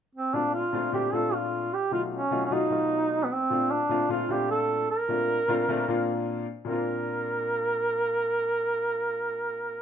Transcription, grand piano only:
0.33 0.61 A#2 medium
0.33 0.62 A3 medium
0.33 0.62 C4 medium
0.33 0.62 D4 medium
0.33 0.62 F4 medium
0.73 0.87 A#2 medium
0.73 0.87 A3 medium
0.73 0.88 C4 medium
0.73 0.88 D4 medium
0.73 0.88 F4 medium
0.92 1.07 A#2 medium
0.92 1.07 A3 medium
0.92 1.07 C4 medium
0.92 1.08 D4 medium
0.92 1.08 G4 medium
1.12 1.68 A#2 medium
1.12 1.68 A3 medium
1.12 1.69 C4 medium
1.12 1.69 D4 medium
1.12 1.69 F4 medium
1.91 2.19 B2 medium
1.91 2.20 F#3 medium
1.91 2.20 A3 medium
1.91 2.20 D#4 medium
1.91 2.20 F4 medium
2.30 2.45 B2 medium
2.30 2.45 F#3 medium
2.30 2.45 A3 medium
2.30 2.46 D#4 medium
2.30 2.46 F4 medium
2.50 2.65 B2 medium
2.50 2.65 F#3 medium
2.50 2.65 A3 medium
2.50 2.66 D#4 medium
2.50 2.66 F4 medium
2.70 3.26 B2 medium
2.70 3.26 F#3 medium
2.70 3.26 A3 medium
2.70 3.27 D#4 medium
2.70 3.27 F4 medium
3.50 3.78 A#2 medium
3.50 3.78 A3 medium
3.50 3.78 C4 medium
3.50 3.79 D4 medium
3.50 3.79 F4 medium
3.89 4.03 A#2 medium
3.89 4.04 A3 medium
3.89 4.04 C4 medium
3.89 4.04 D4 medium
3.89 4.04 F4 medium
4.09 4.23 A#2 medium
4.09 4.24 A3 medium
4.09 4.24 C4 medium
4.09 4.24 D4 medium
4.09 4.24 F4 medium
4.29 4.85 A#2 medium
4.29 4.85 A3 medium
4.29 4.85 C4 medium
4.29 4.86 D4 medium
4.29 4.86 F4 medium
5.08 5.37 A#2 medium
5.08 5.37 A3 medium
5.08 5.37 C4 medium
5.08 5.37 D4 medium
5.08 5.38 F4 medium
5.48 5.62 A#2 medium
5.48 5.63 A3 medium
5.48 5.63 C4 medium
5.48 5.63 D4 medium
5.48 5.63 F4 medium
5.68 5.82 A#2 medium
5.68 5.83 A3 medium
5.68 5.83 C4 medium
5.68 5.83 D4 medium
5.68 5.83 F4 medium
5.88 6.44 A#2 medium
5.88 6.44 A#3 medium
5.88 6.45 C4 medium
5.88 6.45 D4 medium
5.88 6.45 F4 medium
6.65 9.81 A#2 medium
6.65 9.81 A#3 medium
6.65 9.81 C4 medium
6.70 9.81 D4 medium
6.70 9.81 F4 medium

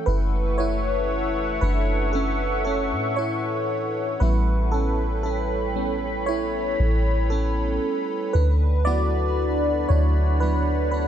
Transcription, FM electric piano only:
0.00 1.06 E3 medium
0.00 1.07 A3 medium
0.00 1.07 C#4 medium
0.00 2.13 A4 medium
0.06 0.56 E4 medium
0.06 0.60 B4 loud
0.58 1.59 E4 medium
0.58 1.65 C#5 loud
1.61 2.11 D4 medium
1.61 2.15 B4 medium
2.13 2.62 C#4 medium
2.13 2.61 A4 medium
2.65 3.14 C#4 medium
2.65 3.18 A4 medium
3.16 4.17 E4 medium
3.16 4.16 C#5 medium
4.20 4.90 G3 medium
4.20 4.90 B3 medium
4.20 4.73 C#4 medium
4.20 4.70 E4 medium
4.20 4.74 B4 loud
4.72 5.21 C#4 medium
4.72 5.20 A4 medium
5.23 5.75 C#4 medium
5.23 6.30 A4 medium
5.76 6.23 G3 medium
5.76 6.24 B3 soft
5.76 6.24 C#4 medium
6.26 7.27 E4 medium
6.26 7.26 C#5 loud
7.30 8.31 C#4 medium
7.30 8.37 A4 medium
8.33 8.83 D4 medium
8.33 8.82 B4 loud
8.85 9.55 F#3 medium
8.85 9.55 B3 medium
8.85 9.55 E4 medium
8.85 9.86 F#4 medium
8.85 9.92 D5 loud
9.89 10.38 E4 medium
9.89 10.42 C#5 medium
10.40 10.89 F#3 medium
10.40 10.89 B3 soft
10.40 10.90 D4 medium
10.40 10.89 E4 medium
10.40 10.90 B4 loud
10.91 11.07 D4 medium
10.91 11.07 B4 medium

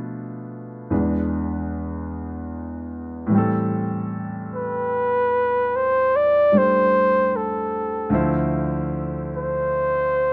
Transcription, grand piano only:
0.00 0.88 B2 medium
0.00 0.90 F3 medium
0.00 0.91 A3 medium
0.00 0.90 D4 medium
0.00 0.90 B4 medium
0.90 3.31 E2 soft
0.90 3.28 E3 soft
0.90 3.32 G#3 soft
0.90 3.32 D4 soft
0.90 3.32 B4 soft
3.26 8.09 A2 medium
3.26 8.11 E3 soft
3.32 6.51 G3 soft
3.32 8.14 C4 soft
3.38 8.15 A4 medium
6.52 8.12 G3 soft
6.52 8.12 A3 soft
6.52 8.13 D4 soft
6.52 8.13 C5 soft
8.09 10.33 D2 medium
8.09 10.33 D3 medium
8.09 10.33 F3 soft
8.09 10.33 E4 medium
8.14 10.33 C5 medium

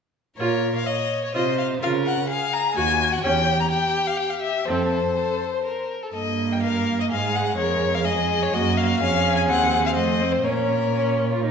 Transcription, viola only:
0.39 0.62 F4 soft
1.34 1.57 F4 soft
1.82 2.04 F4 soft
2.76 2.98 F#4 soft
3.24 3.46 C#4 soft
4.67 4.90 C4 soft
6.15 7.13 A#3 soft
7.12 8.07 G#3 soft
8.07 8.56 G#3 soft
8.55 9.02 A#3 soft
9.02 9.51 C#4 soft
9.49 9.96 C4 soft
9.96 10.22 A3 soft
10.20 10.44 C4 soft
10.44 10.88 C#4 soft
10.94 11.29 C#4 soft
11.32 11.43 F4 soft
11.44 11.50 D#4 soft

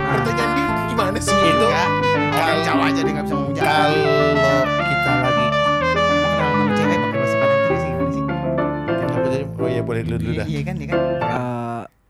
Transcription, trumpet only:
0.00 0.25 G4 medium
0.26 1.09 F4 loud
1.28 1.74 D5 loud
1.72 2.01 B4 loud
2.02 2.18 B4 loud
2.17 2.30 A4 medium
2.32 2.38 G#4 medium
2.46 3.16 G4 medium
3.62 4.07 G5 loud
4.05 4.34 E5 loud
4.35 4.66 E5 loud
4.65 4.81 D5 loud
4.80 5.23 F5 loud
5.23 5.50 D5 medium
5.52 5.83 D5 loud
5.82 5.95 C5 loud
5.96 6.42 D5 loud
6.40 6.71 B4 medium
6.69 6.86 G#4 loud
6.84 7.12 B4 loud
7.13 8.11 C#5 medium

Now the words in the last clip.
pertanyaan ding gimana sih? Iya Itu enggak. Orang kal- Jawa aja dia nggak bisa ngomong Jawa. Kalau kita lagi Mau kenalan sama cewek pakai bahasa Padang tuh biasanya gimana sih? Kayak mau- Oh iya boleh dulu dulu iya, dah. iya kan, iya kan? Gimana? Eh,